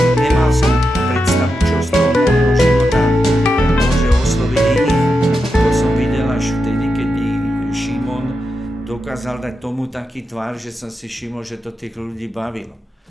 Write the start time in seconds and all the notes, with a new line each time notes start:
Already playing: B1 E4 B4
0.16 D#4 A4, ride
0.29 B1 B2 F#3 A3 D#4 F#4, kick, ride
0.62 B2 F#3 A3 D#4 F#4 A4, kick, snare, hi-hat pedal, ride
0.82 ride
0.95 F#2 B2 F#3 A3 D#4 F#4, kick, ride
1.16 F#4
1.27 B2 F#3 A3 C#4 D#4 F#4, kick, snare, hi-hat pedal, ride
1.49 E4
1.60 E2 E3 G#3 B3 E4 G#4, kick, ride
1.93 E3 G#3 B3 E4 G#4 C#5, kick, snare, hi-hat pedal, ride
2.14 D4 B4, ride
2.26 B1 E3 G#3 B3 E4 G#4, kick, ride
2.59 E3 G#3 B3 E4 G#4 B4, kick, snare, hi-hat pedal, ride
2.80 ride
2.91 A1 B2 E3 A3 C#4 A4, kick, ride
3.24 B2 E3 A3 C#4 A4, kick, snare, hi-hat pedal, ride
3.45 G4, ride
3.58 E1 B2 E3 A3 C#4 A4
3.69 high tom
3.78 C5, snare
3.90 B2 E3 A3 C#4 A4 C#5, snare, hi-hat pedal
4.11 kick, crash
4.23 A1 B2 E3 A3 C#4 A4
4.56 B2 E3 A3 C#4 E4 A4 C#5, kick, snare, hi-hat pedal, ride
4.76 D4 B4, ride
4.88 E1 B2 E3 A3 C#4 A4, kick, ride
5.21 B2 E3 A3 C#4 A4, hi-hat pedal
5.33 snare
5.44 snare
5.53 A1 A2 B2 E3 A3 C#4 A4, kick, crash
5.75 cymbal swell